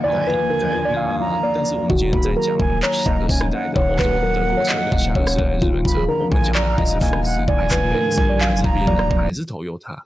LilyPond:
<<
  \new Staff \with { instrumentName = "Flute" } { \time 4/4 \key ees \minor \tempo 4 = 129 aes''2~ aes''8 bes''4. | r8 ces'''8 bes''8 aes''8 bes''4 aes''8 ges''8 | ges''1 | r8 ces'''8 bes''8 aes''8 bes''4 aes''8 ges''8 |
aes''2~ aes''8 bes''4. | }
  \new Staff \with { instrumentName = "Synth keys" } { \time 4/4 \key ees \minor d''8 ces''8 bes'8. d''16 f''4 d''4 | ges'8. aes'16 bes'4 des''8 ees''4. | des''8 ces''8 bes'8. des''16 ees''4 des''4 | f'8. aes'16 bes'4 d''8 ees''4. |
d''8 ces''8 bes'8. d''16 f''4 d''4 | }
  \new Staff \with { instrumentName = "Ambient pad" } { \time 4/4 \key ees \minor <ees, d bes f' bes'>1 | r1 | r1 | r1 |
r1 | }
  \new Staff \with { instrumentName = "Felt piano" } { \clef bass \time 4/4 \key ees \minor <ees, f bes>8 f8 d8 f4 f8 bes4 | ees8 bes8 ges8 bes4 bes8 des'4 | ees8 bes8 ges8 bes4 bes8 des'4 | ees,8 f8 d8 f4 f8 bes4 |
ees,8 f8 d8 f4 f8 bes4 | }
  \new Staff \with { instrumentName = "808-style bass" } { \clef bass \time 4/4 \key ees \minor r1 | ees,,8 ees,,8 r8 ees,,8 r8 ees,,8 ees,,8 r8 | ees,,8 ees,,4~ ees,,16 r8. ees,,8 ees,,8 ees,,8 | ees,,8 ees,,8 r8 bes,,4 ees,,8 ees,,8. ges,,16 |
ees,,8 ees,,8 r8 bes,,8. f,,16 ees,,8 ees,,8 ees,,8 | }
  \new DrumStaff \with { instrumentName = "Drums" } \drummode { \time 4/4 r4 r4 r4 r4 | bd8 bd8 r8 bd8 hc8 bd8 bd16 ss8. | bd8 <hc bd>8 r4 hc8 bd8 bd16 ss16 bd8 | bd8 bd8 r8 bd8 hc8 bd8 bd16 ss8. |
bd8 <hc bd>8 r8 bd8 hc8 bd8 bd16 ss16 bd8 | }
>>